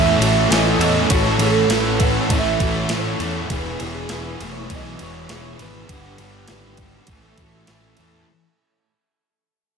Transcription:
Already playing: E2 A2 E3 A3 C#4 A4 C#5 E5 F#5 G#5
0.19 A1 A2 E3 A3 C#4 F#4 A4, ride
0.49 A1 A2 E3 A3 C#4 G#5, snare, ride
0.53 A4 D#5
0.78 E2 A2 E3 A4, ride
0.83 E3 A3 C#4
1.10 A1 A2 E3 A3 C#4 F#4 A4 C#5, kick, ride
1.39 A1 A2 E3 C#4 A4 C#5, ride
1.44 A3
1.69 A1 A2 E3 A3 C#4 B4, snare, ride
1.73 A4
1.98 A2 E3 C#4 A4, kick, ride
2.02 A3 F#5
2.30 A1 A2 E3 A3 C#4 A4 E5 G#5, kick, ride
2.58 A1 A2 E3 C#4 F#4 A4, kick, ride
2.62 A3
2.88 A1 A2 E3 A3 C#5 G#5, snare, ride
2.93 C#4 A4
3.19 E2 A2 E3 C#4 A4, ride
3.23 E3 A3
3.50 E1 E2 B2 E3 B3 E4 G#4 B4 G#5 D#6, kick, ride
3.78 E1 E2 B2 B3 E4 G#4 C#5, ride
3.83 E3
4.08 E1 E2 B2 E3, snare, ride
4.12 B3 E4 G#4 B4
4.37 E2 B2 E3, ride
4.41 E1 E3 A3 B3 E4 G#4
4.52 C#5
4.70 B1 E2 B2 E3 B3 E4 G#4 D#5, kick, ride
4.74 G#4
4.98 E1 E2 B2 E4 F#4 G#4, ride
5.03 E3 B3 C#5
5.29 E1 E2 B2 E3 B3 E4 G#4 C#5, snare, ride
5.34 G#4
5.58 G#1 E2 B2 E4 G#4 A4 B4, ride
5.63 E3 B3
5.88 G1 G2 D3 G3 B3 D4 G4 F#5, kick, ride
6.18 G1 G2 D3 G3 B3 D4 G4 C#5, ride
6.48 G#1 G2 D3 G3 B3 D4 B4, snare, ride
6.52 G4
6.77 G2 D3 D4 G4 A4, kick, ride
6.82 G3 B3
7.06 A1 A2 E3 A3 A4 E5 G#5 C#6, kick, ride
7.11 C#4 A4
7.37 A1 A2 E3 A3 C#4 F#4 A4, kick, ride
7.67 A1 A2 E3 A3 C#4 A4 G#5, snare, ride
7.97 E2 A2 E3 A3 C#4 A4, ride

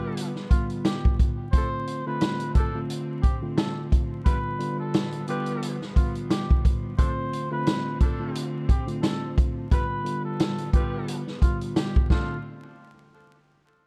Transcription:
Already playing: D2 D3 F3 G3 B3 F4 G4 B4
0.17 closed hi-hat
0.36 snare
0.51 D3 G3 B3 F4, kick, closed hi-hat
0.70 closed hi-hat
0.85 G4, cross-stick, snare, closed hi-hat
1.05 kick
1.19 kick, closed hi-hat
1.52 D2 D3 F3 A3 C4 D4 F4 A4 C5, kick, closed hi-hat
1.87 closed hi-hat
2.06 D3 A3 C4 F4 B4
2.21 cross-stick, snare, closed hi-hat
2.40 closed hi-hat
2.54 F3 D4 A4, kick, closed hi-hat
2.74 D3 A3 C4 F4
2.90 closed hi-hat
3.23 G4, kick, closed hi-hat
3.42 D3 A3 C4 F4
3.57 A4, cross-stick, snare, closed hi-hat
3.92 kick, closed hi-hat
4.25 D3 G3 B3 F4 B4, kick, closed hi-hat
4.59 D3 G3 B3 F4, closed hi-hat
4.80 A4
4.94 cross-stick, snare, closed hi-hat
5.12 closed hi-hat
5.28 D3 G3 B3 F4 G4 B4, closed hi-hat
5.46 closed hi-hat
5.62 closed hi-hat
5.81 snare
5.96 D3 G3 B3 F4, kick, closed hi-hat
6.15 closed hi-hat
6.30 G4, cross-stick, snare, closed hi-hat
6.50 kick
6.65 kick, closed hi-hat
6.98 D3 F3 A3 C4 D4 F4 A4 C5, kick, closed hi-hat
7.33 closed hi-hat
7.51 D3 A3 C4 F4 B4
7.67 cross-stick, snare, closed hi-hat
8.00 F3 D4 A4, kick, closed hi-hat
8.19 D3 A3 C4 F4
8.35 closed hi-hat
8.69 G4, kick, closed hi-hat
8.87 D3 A3 C4 F4, closed hi-hat
9.02 A4, cross-stick, snare, closed hi-hat
9.38 kick, closed hi-hat
9.71 D3 G3 B3 F4 B4, kick, closed hi-hat
10.04 D3 G3 B3 F4, closed hi-hat
10.24 A4
10.40 cross-stick, snare, closed hi-hat
10.58 closed hi-hat
10.73 D3 G3 B3 F4 G4 B4, kick, closed hi-hat
11.08 closed hi-hat
11.27 snare
11.42 D3 G3 B3 F4, kick, closed hi-hat
11.61 closed hi-hat
11.76 G4, cross-stick, snare, closed hi-hat
11.96 kick
12.10 D3 F3 A3 C4 D4 F4 A4, kick, snare

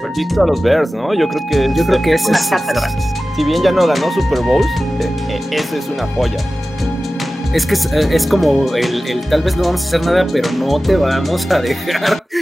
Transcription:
Already playing: F3 A#3 C4 D#4 G4 A#5
0.15 F3, maracas
0.30 F2 F3 A#3 C4 D#4 A#4, kick, closed hi-hat
0.56 F2, maracas
1.16 G#5
1.52 A#1 C#3 F3 A#3 C4 C#4 G#4 A#4 C5 G#5, kick, ride, maracas
1.77 maracas
1.94 ride
2.17 maracas
2.33 finger snap, snare, clap, ride, maracas
2.57 maracas
2.75 G#1, ride
2.98 kick, maracas
3.15 C6, ride, maracas
3.39 maracas
3.54 F3 A#3, ride, maracas
3.58 C4 C#4 A#4
3.80 maracas
3.95 finger snap, snare, clap, ride, maracas
4.00 A#5
4.20 C2, kick, maracas
4.35 B1, ride, maracas
4.40 A#5
4.60 kick, maracas
4.77 A#1 F3 A#3 C4 C#4 G#4 G#5, kick, ride, maracas
5.01 maracas
5.18 ride
5.41 maracas
5.57 finger snap, snare, clap, ride, maracas
5.81 maracas
5.99 G#1, ride
6.22 kick, maracas
6.38 kick, ride, maracas
6.63 maracas
6.78 F3 A#3 C4 C#4 A#4, kick, ride, maracas
7.04 maracas
7.20 finger snap, snare, clap, ride, maracas
7.44 C2, kick, maracas
7.60 E2, ride, maracas
7.84 kick, maracas
8.01 D#2 F3 A#3 C#4 D#4 F4 G4 D#5, kick, ride, maracas
8.11 G#4
8.27 maracas
8.43 ride
8.67 maracas
8.82 finger snap, snare, clap, ride, maracas
9.06 maracas
9.23 C#2, ride
9.46 kick, maracas
9.63 ride, maracas
9.87 maracas
10.02 F3 A#3 C#4, ride, maracas
10.07 D#4 G#4
10.28 maracas
10.44 finger snap, snare, clap, ride, maracas
10.69 D#2, maracas
10.83 F2 F3 G#3 D#4 F5 G5, kick, ride, maracas
10.87 C4 D#4 G4
11.11 maracas
11.25 ride, maracas
11.50 maracas
11.67 ride
11.90 maracas
12.06 finger snap, snare, clap, ride, maracas

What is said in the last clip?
Bears. Invicto a los Bears, ¿no? Yo creo que Yo creo que es, Si bien ya no ganó Super Bowls, eh, eh, esa es una joya. Es que es, eh, como el, tal vez no vamos a hacer nada, pero no te vamos a dejar